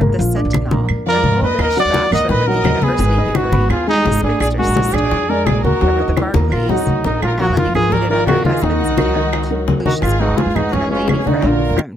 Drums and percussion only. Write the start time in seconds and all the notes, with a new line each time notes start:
0.01 high conga
0.19 high conga
0.37 high conga
0.53 high conga, claves
0.71 high conga
0.89 high conga, claves
1.06 high conga
1.24 high conga
1.41 high conga
1.59 high bongo, high conga, claves
1.76 high conga
1.94 high bongo, high conga
2.12 high conga, low conga, claves
2.29 high bongo, high conga, low conga
2.48 high conga
2.64 high bongo, low bongo, high conga, claves
2.82 high conga
2.99 high bongo
3.17 high bongo, high conga
3.35 high bongo, high conga, claves
3.53 high conga
3.70 high bongo, high conga, claves
3.88 high bongo, high conga
4.06 high bongo, low bongo, high conga
4.23 high bongo, high conga
4.40 high bongo, high conga, claves
4.59 high conga
4.76 high bongo, high conga
4.94 high conga, low conga, claves
5.11 high bongo, high conga
5.30 high conga
5.47 high bongo, low bongo, high conga, claves
5.65 high conga
5.81 high bongo, high conga
5.99 high bongo, high conga
6.17 high bongo, high conga, claves
6.34 high bongo, high conga
6.52 high conga, claves
6.69 low bongo, high conga
6.87 high conga
7.04 low bongo, high conga
7.22 high bongo, high conga, claves
7.39 high conga
7.57 high bongo, high conga
7.75 high conga, low conga, claves
7.92 high bongo, high conga, low conga
8.10 high conga
8.27 high bongo, low bongo, high conga, claves
8.45 high conga
8.63 high bongo, high conga
8.80 high bongo, high conga
8.97 high bongo, high conga, claves
9.33 high bongo, high conga, claves
9.51 high bongo, high conga
9.68 high bongo, low bongo, high conga
9.86 high bongo, high conga
10.02 high bongo, high conga, claves
10.21 high conga
10.38 high bongo, high conga
10.56 high conga, low conga, claves
10.73 high bongo, high conga, low conga
10.91 high conga
11.08 high bongo, low bongo, high conga, claves
11.27 high conga
11.42 high bongo, high conga
11.60 high bongo, high conga
11.78 high bongo, high conga, claves